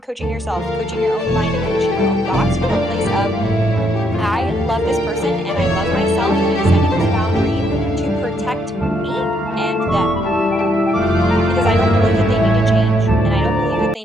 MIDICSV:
0, 0, Header, 1, 11, 480
1, 0, Start_track
1, 0, Key_signature, -1, "minor"
1, 0, Tempo, 357569
1, 287, Time_signature, 3, 2, 24, 8
1, 18712, End_track
2, 0, Start_track
2, 0, Title_t, "Flute"
2, 0, Program_c, 0, 73
2, 11813, Note_on_c, 0, 81, 58
2, 11895, Note_off_c, 0, 81, 0
2, 12175, Note_on_c, 0, 82, 58
2, 12655, Note_off_c, 0, 82, 0
2, 12683, Note_on_c, 0, 81, 61
2, 12773, Note_off_c, 0, 81, 0
2, 12781, Note_on_c, 0, 81, 65
2, 13133, Note_off_c, 0, 81, 0
2, 13141, Note_on_c, 0, 86, 68
2, 13197, Note_off_c, 0, 86, 0
2, 13256, Note_on_c, 0, 85, 71
2, 13613, Note_off_c, 0, 85, 0
2, 13624, Note_on_c, 0, 83, 62
2, 13678, Note_off_c, 0, 83, 0
2, 13736, Note_on_c, 0, 81, 68
2, 14088, Note_off_c, 0, 81, 0
2, 14102, Note_on_c, 0, 79, 68
2, 14155, Note_off_c, 0, 79, 0
2, 14195, Note_on_c, 0, 81, 75
2, 14277, Note_off_c, 0, 81, 0
2, 14572, Note_on_c, 0, 79, 73
2, 14626, Note_off_c, 0, 79, 0
2, 14667, Note_on_c, 0, 86, 74
2, 14750, Note_off_c, 0, 86, 0
2, 15052, Note_on_c, 0, 84, 77
2, 15147, Note_off_c, 0, 84, 0
2, 15156, Note_on_c, 0, 82, 76
2, 15236, Note_off_c, 0, 82, 0
2, 15518, Note_on_c, 0, 81, 69
2, 15572, Note_off_c, 0, 81, 0
2, 15621, Note_on_c, 0, 79, 69
2, 15704, Note_off_c, 0, 79, 0
2, 16017, Note_on_c, 0, 77, 58
2, 16068, Note_off_c, 0, 77, 0
2, 16109, Note_on_c, 0, 76, 69
2, 17299, Note_off_c, 0, 76, 0
2, 17540, Note_on_c, 0, 81, 66
2, 17625, Note_off_c, 0, 81, 0
2, 17919, Note_on_c, 0, 82, 65
2, 18390, Note_off_c, 0, 82, 0
2, 18398, Note_on_c, 0, 81, 63
2, 18455, Note_off_c, 0, 81, 0
2, 18514, Note_on_c, 0, 81, 66
2, 18596, Note_off_c, 0, 81, 0
2, 18712, End_track
3, 0, Start_track
3, 0, Title_t, "Violin section"
3, 0, Program_c, 1, 48
3, 765, Note_on_c, 1, 77, 44
3, 1211, Note_off_c, 1, 77, 0
3, 1247, Note_on_c, 1, 81, 51
3, 2179, Note_on_c, 1, 79, 53
3, 2194, Note_off_c, 1, 81, 0
3, 3132, Note_off_c, 1, 79, 0
3, 3132, Note_on_c, 1, 77, 57
3, 3601, Note_off_c, 1, 77, 0
3, 3606, Note_on_c, 1, 74, 63
3, 4559, Note_off_c, 1, 74, 0
3, 4591, Note_on_c, 1, 73, 42
3, 5782, Note_off_c, 1, 73, 0
3, 6047, Note_on_c, 1, 77, 41
3, 6495, Note_off_c, 1, 77, 0
3, 6532, Note_on_c, 1, 79, 50
3, 7001, Note_off_c, 1, 79, 0
3, 7004, Note_on_c, 1, 77, 52
3, 7474, Note_off_c, 1, 77, 0
3, 7488, Note_on_c, 1, 76, 56
3, 8425, Note_off_c, 1, 76, 0
3, 8440, Note_on_c, 1, 73, 59
3, 8905, Note_off_c, 1, 73, 0
3, 8924, Note_on_c, 1, 81, 59
3, 9382, Note_off_c, 1, 81, 0
3, 9388, Note_on_c, 1, 79, 59
3, 9857, Note_off_c, 1, 79, 0
3, 9873, Note_on_c, 1, 76, 52
3, 10356, Note_off_c, 1, 76, 0
3, 10357, Note_on_c, 1, 77, 41
3, 11583, Note_off_c, 1, 77, 0
3, 12315, Note_on_c, 1, 77, 51
3, 12671, Note_off_c, 1, 77, 0
3, 12795, Note_on_c, 1, 77, 49
3, 13150, Note_off_c, 1, 77, 0
3, 13750, Note_on_c, 1, 76, 52
3, 14100, Note_off_c, 1, 76, 0
3, 14215, Note_on_c, 1, 76, 59
3, 14568, Note_off_c, 1, 76, 0
3, 14680, Note_on_c, 1, 74, 50
3, 15580, Note_off_c, 1, 74, 0
3, 15638, Note_on_c, 1, 76, 57
3, 16120, Note_off_c, 1, 76, 0
3, 16123, Note_on_c, 1, 73, 47
3, 17306, Note_off_c, 1, 73, 0
3, 18058, Note_on_c, 1, 74, 51
3, 18412, Note_off_c, 1, 74, 0
3, 18522, Note_on_c, 1, 74, 52
3, 18712, Note_off_c, 1, 74, 0
3, 18712, End_track
4, 0, Start_track
4, 0, Title_t, "Oboe"
4, 0, Program_c, 2, 68
4, 11812, Note_on_c, 2, 77, 49
4, 13267, Note_on_c, 2, 76, 52
4, 13287, Note_off_c, 2, 77, 0
4, 14689, Note_off_c, 2, 76, 0
4, 14698, Note_on_c, 2, 77, 60
4, 15657, Note_on_c, 2, 76, 52
4, 15677, Note_off_c, 2, 77, 0
4, 16106, Note_on_c, 2, 73, 54
4, 16126, Note_off_c, 2, 76, 0
4, 17322, Note_off_c, 2, 73, 0
4, 17563, Note_on_c, 2, 74, 52
4, 18712, Note_off_c, 2, 74, 0
4, 18712, End_track
5, 0, Start_track
5, 0, Title_t, "Violin section"
5, 0, Program_c, 3, 48
5, 283, Note_on_c, 3, 69, 51
5, 391, Note_off_c, 3, 69, 0
5, 655, Note_on_c, 3, 70, 52
5, 1121, Note_off_c, 3, 70, 0
5, 1139, Note_on_c, 3, 69, 53
5, 1233, Note_off_c, 3, 69, 0
5, 1249, Note_on_c, 3, 69, 61
5, 1598, Note_off_c, 3, 69, 0
5, 1611, Note_on_c, 3, 74, 60
5, 1717, Note_on_c, 3, 73, 60
5, 1723, Note_off_c, 3, 74, 0
5, 2066, Note_off_c, 3, 73, 0
5, 2074, Note_on_c, 3, 71, 63
5, 2193, Note_off_c, 3, 71, 0
5, 2193, Note_on_c, 3, 69, 67
5, 2548, Note_off_c, 3, 69, 0
5, 2560, Note_on_c, 3, 67, 62
5, 2662, Note_on_c, 3, 69, 79
5, 2672, Note_off_c, 3, 67, 0
5, 2770, Note_off_c, 3, 69, 0
5, 3015, Note_on_c, 3, 67, 71
5, 3064, Note_off_c, 3, 67, 0
5, 3128, Note_on_c, 3, 74, 79
5, 3235, Note_off_c, 3, 74, 0
5, 3506, Note_on_c, 3, 72, 72
5, 3552, Note_off_c, 3, 72, 0
5, 3603, Note_on_c, 3, 70, 65
5, 3711, Note_off_c, 3, 70, 0
5, 3973, Note_on_c, 3, 69, 67
5, 4089, Note_on_c, 3, 67, 72
5, 4092, Note_off_c, 3, 69, 0
5, 4196, Note_off_c, 3, 67, 0
5, 4461, Note_on_c, 3, 65, 52
5, 4580, Note_off_c, 3, 65, 0
5, 4582, Note_on_c, 3, 64, 57
5, 5299, Note_on_c, 3, 67, 44
5, 5313, Note_off_c, 3, 64, 0
5, 5399, Note_off_c, 3, 67, 0
5, 5550, Note_on_c, 3, 65, 49
5, 5649, Note_off_c, 3, 65, 0
5, 5791, Note_on_c, 3, 67, 44
5, 6034, Note_off_c, 3, 67, 0
5, 6044, Note_on_c, 3, 69, 51
5, 6151, Note_off_c, 3, 69, 0
5, 6395, Note_on_c, 3, 70, 58
5, 6873, Note_off_c, 3, 70, 0
5, 6895, Note_on_c, 3, 69, 55
5, 6942, Note_off_c, 3, 69, 0
5, 6996, Note_on_c, 3, 69, 62
5, 7104, Note_off_c, 3, 69, 0
5, 7367, Note_on_c, 3, 74, 67
5, 7415, Note_off_c, 3, 74, 0
5, 7473, Note_on_c, 3, 73, 70
5, 7830, Note_off_c, 3, 73, 0
5, 7842, Note_on_c, 3, 71, 64
5, 7960, Note_off_c, 3, 71, 0
5, 7962, Note_on_c, 3, 69, 76
5, 8315, Note_off_c, 3, 69, 0
5, 8323, Note_on_c, 3, 67, 70
5, 8436, Note_on_c, 3, 69, 90
5, 8440, Note_off_c, 3, 67, 0
5, 8795, Note_off_c, 3, 69, 0
5, 8808, Note_on_c, 3, 67, 70
5, 8918, Note_on_c, 3, 69, 70
5, 8919, Note_off_c, 3, 67, 0
5, 9026, Note_off_c, 3, 69, 0
5, 9274, Note_on_c, 3, 72, 73
5, 9320, Note_off_c, 3, 72, 0
5, 9384, Note_on_c, 3, 70, 60
5, 9492, Note_off_c, 3, 70, 0
5, 9747, Note_on_c, 3, 69, 60
5, 9795, Note_off_c, 3, 69, 0
5, 9856, Note_on_c, 3, 67, 65
5, 9964, Note_off_c, 3, 67, 0
5, 10235, Note_on_c, 3, 64, 44
5, 10283, Note_off_c, 3, 64, 0
5, 10341, Note_on_c, 3, 62, 42
5, 10382, Note_off_c, 3, 62, 0
5, 10446, Note_on_c, 3, 64, 36
5, 10534, Note_on_c, 3, 62, 43
5, 10544, Note_off_c, 3, 64, 0
5, 11575, Note_off_c, 3, 62, 0
5, 12313, Note_on_c, 3, 65, 48
5, 12670, Note_off_c, 3, 65, 0
5, 12783, Note_on_c, 3, 65, 57
5, 13144, Note_off_c, 3, 65, 0
5, 13741, Note_on_c, 3, 67, 49
5, 14095, Note_off_c, 3, 67, 0
5, 14218, Note_on_c, 3, 67, 62
5, 14570, Note_off_c, 3, 67, 0
5, 14688, Note_on_c, 3, 65, 53
5, 15583, Note_off_c, 3, 65, 0
5, 15650, Note_on_c, 3, 64, 58
5, 16116, Note_off_c, 3, 64, 0
5, 16133, Note_on_c, 3, 64, 52
5, 17312, Note_off_c, 3, 64, 0
5, 18048, Note_on_c, 3, 65, 46
5, 18407, Note_off_c, 3, 65, 0
5, 18536, Note_on_c, 3, 65, 54
5, 18712, Note_off_c, 3, 65, 0
5, 18712, End_track
6, 0, Start_track
6, 0, Title_t, "French horn section"
6, 0, Program_c, 4, 60
6, 11824, Note_on_c, 4, 65, 47
6, 11827, Note_on_c, 4, 57, 45
6, 13217, Note_off_c, 4, 65, 0
6, 13218, Note_off_c, 4, 57, 0
6, 13258, Note_on_c, 4, 64, 45
6, 13266, Note_on_c, 4, 55, 46
6, 14685, Note_off_c, 4, 64, 0
6, 14689, Note_off_c, 4, 55, 0
6, 14696, Note_on_c, 4, 65, 50
6, 14705, Note_on_c, 4, 57, 53
6, 15622, Note_off_c, 4, 65, 0
6, 15627, Note_off_c, 4, 57, 0
6, 15644, Note_on_c, 4, 58, 54
6, 15654, Note_on_c, 4, 64, 50
6, 16115, Note_on_c, 4, 61, 48
6, 16120, Note_on_c, 4, 57, 50
6, 16122, Note_off_c, 4, 58, 0
6, 16127, Note_off_c, 4, 64, 0
6, 17302, Note_off_c, 4, 61, 0
6, 17329, Note_off_c, 4, 57, 0
6, 17567, Note_on_c, 4, 53, 47
6, 17570, Note_on_c, 4, 62, 49
6, 18712, Note_off_c, 4, 53, 0
6, 18712, Note_off_c, 4, 62, 0
6, 18712, End_track
7, 0, Start_track
7, 0, Title_t, "Harp"
7, 0, Program_c, 5, 46
7, 284, Note_on_c, 5, 50, 40
7, 530, Note_on_c, 5, 62, 29
7, 769, Note_on_c, 5, 57, 29
7, 1006, Note_on_c, 5, 58, 27
7, 1238, Note_off_c, 5, 57, 0
7, 1255, Note_on_c, 5, 57, 34
7, 1413, Note_off_c, 5, 58, 0
7, 1478, Note_off_c, 5, 62, 0
7, 1494, Note_on_c, 5, 62, 32
7, 1726, Note_on_c, 5, 52, 47
7, 1739, Note_off_c, 5, 50, 0
7, 1745, Note_off_c, 5, 57, 0
7, 1746, Note_off_c, 5, 62, 0
7, 1958, Note_on_c, 5, 61, 36
7, 2191, Note_on_c, 5, 64, 38
7, 2426, Note_on_c, 5, 66, 34
7, 2642, Note_off_c, 5, 64, 0
7, 2658, Note_on_c, 5, 64, 43
7, 2829, Note_off_c, 5, 66, 0
7, 2876, Note_off_c, 5, 61, 0
7, 2892, Note_on_c, 5, 61, 42
7, 3133, Note_on_c, 5, 53, 60
7, 3153, Note_off_c, 5, 61, 0
7, 3154, Note_off_c, 5, 64, 0
7, 3160, Note_off_c, 5, 52, 0
7, 3375, Note_on_c, 5, 65, 44
7, 3610, Note_on_c, 5, 62, 45
7, 3864, Note_on_c, 5, 64, 38
7, 4098, Note_on_c, 5, 43, 48
7, 4111, Note_off_c, 5, 53, 0
7, 4113, Note_off_c, 5, 62, 0
7, 4114, Note_off_c, 5, 65, 0
7, 4270, Note_off_c, 5, 64, 0
7, 4344, Note_on_c, 5, 70, 34
7, 4352, Note_on_c, 5, 76, 39
7, 4589, Note_on_c, 5, 45, 45
7, 4603, Note_off_c, 5, 43, 0
7, 4604, Note_off_c, 5, 70, 0
7, 4827, Note_on_c, 5, 64, 34
7, 5068, Note_on_c, 5, 52, 32
7, 5311, Note_on_c, 5, 53, 26
7, 5538, Note_off_c, 5, 52, 0
7, 5554, Note_on_c, 5, 52, 29
7, 5727, Note_off_c, 5, 53, 0
7, 5782, Note_off_c, 5, 64, 0
7, 5798, Note_on_c, 5, 64, 29
7, 6036, Note_on_c, 5, 50, 43
7, 6062, Note_off_c, 5, 64, 0
7, 6063, Note_off_c, 5, 52, 0
7, 6067, Note_off_c, 5, 45, 0
7, 6071, Note_off_c, 5, 76, 0
7, 6275, Note_on_c, 5, 65, 33
7, 6522, Note_on_c, 5, 57, 35
7, 6768, Note_on_c, 5, 58, 30
7, 6991, Note_off_c, 5, 57, 0
7, 7007, Note_on_c, 5, 57, 36
7, 7176, Note_off_c, 5, 58, 0
7, 7230, Note_off_c, 5, 65, 0
7, 7246, Note_on_c, 5, 65, 38
7, 7483, Note_on_c, 5, 40, 48
7, 7501, Note_off_c, 5, 50, 0
7, 7504, Note_off_c, 5, 57, 0
7, 7504, Note_off_c, 5, 65, 0
7, 7725, Note_on_c, 5, 64, 40
7, 7954, Note_on_c, 5, 52, 48
7, 8204, Note_on_c, 5, 54, 40
7, 8422, Note_off_c, 5, 52, 0
7, 8438, Note_on_c, 5, 52, 46
7, 8610, Note_off_c, 5, 54, 0
7, 8668, Note_off_c, 5, 64, 0
7, 8684, Note_on_c, 5, 64, 49
7, 8924, Note_on_c, 5, 41, 60
7, 8933, Note_off_c, 5, 52, 0
7, 8934, Note_off_c, 5, 40, 0
7, 8937, Note_off_c, 5, 64, 0
7, 9144, Note_on_c, 5, 65, 39
7, 9156, Note_on_c, 5, 74, 46
7, 9383, Note_on_c, 5, 43, 54
7, 9405, Note_off_c, 5, 65, 0
7, 9407, Note_off_c, 5, 74, 0
7, 9410, Note_off_c, 5, 41, 0
7, 9621, Note_on_c, 5, 64, 36
7, 9635, Note_on_c, 5, 76, 41
7, 9868, Note_on_c, 5, 45, 49
7, 9883, Note_off_c, 5, 43, 0
7, 10090, Note_off_c, 5, 64, 0
7, 10102, Note_on_c, 5, 64, 31
7, 10114, Note_on_c, 5, 73, 37
7, 10351, Note_on_c, 5, 50, 38
7, 10371, Note_off_c, 5, 64, 0
7, 10373, Note_off_c, 5, 45, 0
7, 10373, Note_off_c, 5, 73, 0
7, 10374, Note_off_c, 5, 76, 0
7, 10595, Note_on_c, 5, 57, 26
7, 10842, Note_on_c, 5, 62, 27
7, 11086, Note_on_c, 5, 64, 24
7, 11315, Note_off_c, 5, 62, 0
7, 11332, Note_on_c, 5, 62, 28
7, 11505, Note_off_c, 5, 64, 0
7, 11557, Note_off_c, 5, 57, 0
7, 11573, Note_on_c, 5, 57, 28
7, 11793, Note_off_c, 5, 50, 0
7, 11809, Note_on_c, 5, 50, 51
7, 12045, Note_off_c, 5, 57, 0
7, 12061, Note_on_c, 5, 57, 39
7, 12280, Note_off_c, 5, 62, 0
7, 12296, Note_on_c, 5, 62, 37
7, 12542, Note_on_c, 5, 64, 34
7, 12776, Note_off_c, 5, 62, 0
7, 12793, Note_on_c, 5, 62, 39
7, 12955, Note_off_c, 5, 64, 0
7, 13013, Note_off_c, 5, 57, 0
7, 13029, Note_on_c, 5, 57, 40
7, 13261, Note_on_c, 5, 52, 47
7, 13282, Note_off_c, 5, 50, 0
7, 13289, Note_off_c, 5, 57, 0
7, 13291, Note_off_c, 5, 62, 0
7, 13498, Note_on_c, 5, 55, 42
7, 13736, Note_on_c, 5, 64, 42
7, 13978, Note_on_c, 5, 66, 37
7, 14194, Note_off_c, 5, 64, 0
7, 14210, Note_on_c, 5, 64, 45
7, 14381, Note_off_c, 5, 66, 0
7, 14427, Note_off_c, 5, 55, 0
7, 14443, Note_on_c, 5, 55, 45
7, 14687, Note_on_c, 5, 53, 61
7, 14704, Note_off_c, 5, 55, 0
7, 14705, Note_off_c, 5, 52, 0
7, 14706, Note_off_c, 5, 64, 0
7, 14918, Note_on_c, 5, 65, 43
7, 15154, Note_on_c, 5, 57, 46
7, 15395, Note_on_c, 5, 58, 41
7, 15634, Note_on_c, 5, 43, 54
7, 15653, Note_off_c, 5, 57, 0
7, 15653, Note_off_c, 5, 65, 0
7, 15656, Note_off_c, 5, 53, 0
7, 15803, Note_off_c, 5, 58, 0
7, 15868, Note_on_c, 5, 64, 41
7, 15877, Note_on_c, 5, 76, 43
7, 16119, Note_on_c, 5, 45, 51
7, 16137, Note_off_c, 5, 43, 0
7, 16351, Note_on_c, 5, 57, 39
7, 16597, Note_on_c, 5, 52, 38
7, 16836, Note_on_c, 5, 53, 32
7, 17071, Note_off_c, 5, 52, 0
7, 17087, Note_on_c, 5, 52, 39
7, 17252, Note_off_c, 5, 53, 0
7, 17306, Note_off_c, 5, 57, 0
7, 17322, Note_on_c, 5, 57, 37
7, 17566, Note_on_c, 5, 50, 51
7, 17583, Note_off_c, 5, 64, 0
7, 17588, Note_off_c, 5, 45, 0
7, 17588, Note_off_c, 5, 52, 0
7, 17588, Note_off_c, 5, 76, 0
7, 17795, Note_off_c, 5, 57, 0
7, 17811, Note_on_c, 5, 57, 39
7, 18049, Note_on_c, 5, 62, 39
7, 18284, Note_on_c, 5, 64, 33
7, 18515, Note_off_c, 5, 62, 0
7, 18531, Note_on_c, 5, 62, 41
7, 18695, Note_off_c, 5, 64, 0
7, 18712, Note_off_c, 5, 50, 0
7, 18712, Note_off_c, 5, 57, 0
7, 18712, Note_off_c, 5, 62, 0
7, 18712, End_track
8, 0, Start_track
8, 0, Title_t, "Bassoon"
8, 0, Program_c, 6, 70
8, 11811, Note_on_c, 6, 57, 44
8, 13263, Note_on_c, 6, 55, 46
8, 13283, Note_off_c, 6, 57, 0
8, 14679, Note_on_c, 6, 57, 51
8, 14700, Note_off_c, 6, 55, 0
8, 15637, Note_on_c, 6, 58, 49
8, 15657, Note_off_c, 6, 57, 0
8, 16107, Note_off_c, 6, 58, 0
8, 16115, Note_on_c, 6, 57, 49
8, 17302, Note_off_c, 6, 57, 0
8, 17585, Note_on_c, 6, 53, 50
8, 18712, Note_off_c, 6, 53, 0
8, 18712, End_track
9, 0, Start_track
9, 0, Title_t, "Viola section"
9, 0, Program_c, 7, 48
9, 779, Note_on_c, 7, 53, 40
9, 782, Note_on_c, 7, 65, 43
9, 1130, Note_off_c, 7, 53, 0
9, 1132, Note_off_c, 7, 65, 0
9, 1255, Note_on_c, 7, 65, 41
9, 1257, Note_on_c, 7, 53, 39
9, 1606, Note_off_c, 7, 65, 0
9, 1607, Note_off_c, 7, 53, 0
9, 2199, Note_on_c, 7, 64, 52
9, 2204, Note_on_c, 7, 55, 52
9, 2548, Note_off_c, 7, 64, 0
9, 2551, Note_off_c, 7, 55, 0
9, 2664, Note_on_c, 7, 64, 54
9, 2671, Note_on_c, 7, 55, 56
9, 3017, Note_off_c, 7, 64, 0
9, 3021, Note_off_c, 7, 55, 0
9, 3627, Note_on_c, 7, 57, 57
9, 3635, Note_on_c, 7, 62, 60
9, 3979, Note_off_c, 7, 57, 0
9, 3983, Note_off_c, 7, 62, 0
9, 4113, Note_on_c, 7, 64, 50
9, 4121, Note_on_c, 7, 58, 51
9, 4466, Note_off_c, 7, 64, 0
9, 4470, Note_off_c, 7, 58, 0
9, 5071, Note_on_c, 7, 61, 43
9, 5076, Note_on_c, 7, 57, 42
9, 5433, Note_off_c, 7, 61, 0
9, 5436, Note_off_c, 7, 57, 0
9, 5542, Note_on_c, 7, 57, 36
9, 5547, Note_on_c, 7, 61, 39
9, 5912, Note_off_c, 7, 57, 0
9, 5915, Note_off_c, 7, 61, 0
9, 6518, Note_on_c, 7, 62, 43
9, 6519, Note_on_c, 7, 53, 45
9, 6881, Note_off_c, 7, 62, 0
9, 6882, Note_off_c, 7, 53, 0
9, 7014, Note_on_c, 7, 62, 47
9, 7017, Note_on_c, 7, 53, 47
9, 7367, Note_off_c, 7, 62, 0
9, 7368, Note_off_c, 7, 53, 0
9, 7963, Note_on_c, 7, 55, 56
9, 7966, Note_on_c, 7, 61, 57
9, 8320, Note_off_c, 7, 55, 0
9, 8322, Note_off_c, 7, 61, 0
9, 8460, Note_on_c, 7, 61, 63
9, 8465, Note_on_c, 7, 55, 58
9, 8805, Note_off_c, 7, 61, 0
9, 8807, Note_off_c, 7, 55, 0
9, 8927, Note_on_c, 7, 53, 59
9, 8930, Note_on_c, 7, 62, 56
9, 9272, Note_off_c, 7, 53, 0
9, 9274, Note_off_c, 7, 62, 0
9, 9382, Note_on_c, 7, 52, 58
9, 9390, Note_on_c, 7, 64, 58
9, 9740, Note_off_c, 7, 52, 0
9, 9745, Note_off_c, 7, 64, 0
9, 9869, Note_on_c, 7, 52, 44
9, 9870, Note_on_c, 7, 61, 49
9, 10229, Note_off_c, 7, 52, 0
9, 10230, Note_off_c, 7, 61, 0
9, 10835, Note_on_c, 7, 55, 42
9, 10942, Note_off_c, 7, 55, 0
9, 11224, Note_on_c, 7, 57, 31
9, 11698, Note_off_c, 7, 57, 0
9, 11719, Note_on_c, 7, 55, 30
9, 11829, Note_off_c, 7, 55, 0
9, 12305, Note_on_c, 7, 57, 51
9, 12666, Note_off_c, 7, 57, 0
9, 12786, Note_on_c, 7, 57, 47
9, 13146, Note_off_c, 7, 57, 0
9, 13756, Note_on_c, 7, 55, 53
9, 14103, Note_off_c, 7, 55, 0
9, 14212, Note_on_c, 7, 55, 56
9, 14566, Note_off_c, 7, 55, 0
9, 14686, Note_on_c, 7, 57, 59
9, 15582, Note_off_c, 7, 57, 0
9, 15642, Note_on_c, 7, 58, 53
9, 16121, Note_on_c, 7, 57, 51
9, 16122, Note_off_c, 7, 58, 0
9, 16556, Note_off_c, 7, 57, 0
9, 16608, Note_on_c, 7, 55, 56
9, 16716, Note_off_c, 7, 55, 0
9, 16988, Note_on_c, 7, 57, 42
9, 17451, Note_off_c, 7, 57, 0
9, 17474, Note_on_c, 7, 55, 39
9, 17579, Note_off_c, 7, 55, 0
9, 18051, Note_on_c, 7, 57, 49
9, 18409, Note_off_c, 7, 57, 0
9, 18530, Note_on_c, 7, 57, 55
9, 18712, Note_off_c, 7, 57, 0
9, 18712, End_track
10, 0, Start_track
10, 0, Title_t, "Cello section"
10, 0, Program_c, 8, 48
10, 288, Note_on_c, 8, 38, 48
10, 669, Note_off_c, 8, 38, 0
10, 1726, Note_on_c, 8, 40, 51
10, 2096, Note_off_c, 8, 40, 0
10, 3135, Note_on_c, 8, 41, 68
10, 3512, Note_off_c, 8, 41, 0
10, 4097, Note_on_c, 8, 43, 63
10, 4480, Note_off_c, 8, 43, 0
10, 4571, Note_on_c, 8, 45, 46
10, 4963, Note_off_c, 8, 45, 0
10, 5066, Note_on_c, 8, 40, 39
10, 5173, Note_off_c, 8, 40, 0
10, 5425, Note_on_c, 8, 41, 42
10, 5909, Note_off_c, 8, 41, 0
10, 5923, Note_on_c, 8, 40, 35
10, 5972, Note_off_c, 8, 40, 0
10, 6032, Note_on_c, 8, 38, 50
10, 6420, Note_off_c, 8, 38, 0
10, 7471, Note_on_c, 8, 40, 60
10, 7855, Note_off_c, 8, 40, 0
10, 8900, Note_on_c, 8, 41, 70
10, 9280, Note_off_c, 8, 41, 0
10, 9371, Note_on_c, 8, 43, 60
10, 9757, Note_off_c, 8, 43, 0
10, 9855, Note_on_c, 8, 45, 50
10, 10244, Note_off_c, 8, 45, 0
10, 10332, Note_on_c, 8, 50, 41
10, 10731, Note_off_c, 8, 50, 0
10, 11817, Note_on_c, 8, 38, 60
10, 12201, Note_off_c, 8, 38, 0
10, 13260, Note_on_c, 8, 40, 58
10, 13641, Note_off_c, 8, 40, 0
10, 14684, Note_on_c, 8, 41, 56
10, 15582, Note_off_c, 8, 41, 0
10, 15633, Note_on_c, 8, 43, 61
10, 16117, Note_off_c, 8, 43, 0
10, 16117, Note_on_c, 8, 45, 53
10, 17327, Note_off_c, 8, 45, 0
10, 17559, Note_on_c, 8, 38, 62
10, 17944, Note_off_c, 8, 38, 0
10, 18712, End_track
11, 0, Start_track
11, 0, Title_t, "Double bass section"
11, 0, Program_c, 10, 48
11, 291, Note_on_c, 10, 38, 48
11, 670, Note_off_c, 10, 38, 0
11, 1715, Note_on_c, 10, 28, 54
11, 2091, Note_off_c, 10, 28, 0
11, 3144, Note_on_c, 10, 29, 70
11, 3517, Note_off_c, 10, 29, 0
11, 4096, Note_on_c, 10, 31, 59
11, 4480, Note_off_c, 10, 31, 0
11, 4594, Note_on_c, 10, 33, 50
11, 4975, Note_off_c, 10, 33, 0
11, 6046, Note_on_c, 10, 38, 52
11, 6427, Note_off_c, 10, 38, 0
11, 7494, Note_on_c, 10, 28, 65
11, 7867, Note_off_c, 10, 28, 0
11, 8916, Note_on_c, 10, 29, 69
11, 9289, Note_off_c, 10, 29, 0
11, 9384, Note_on_c, 10, 31, 61
11, 9764, Note_off_c, 10, 31, 0
11, 9859, Note_on_c, 10, 33, 53
11, 10246, Note_off_c, 10, 33, 0
11, 10352, Note_on_c, 10, 38, 46
11, 10741, Note_off_c, 10, 38, 0
11, 11817, Note_on_c, 10, 38, 57
11, 12201, Note_off_c, 10, 38, 0
11, 13275, Note_on_c, 10, 28, 63
11, 13649, Note_off_c, 10, 28, 0
11, 14693, Note_on_c, 10, 29, 59
11, 15586, Note_off_c, 10, 29, 0
11, 15638, Note_on_c, 10, 31, 58
11, 16115, Note_on_c, 10, 33, 56
11, 16120, Note_off_c, 10, 31, 0
11, 17326, Note_off_c, 10, 33, 0
11, 17568, Note_on_c, 10, 38, 63
11, 17949, Note_off_c, 10, 38, 0
11, 18712, End_track
0, 0, End_of_file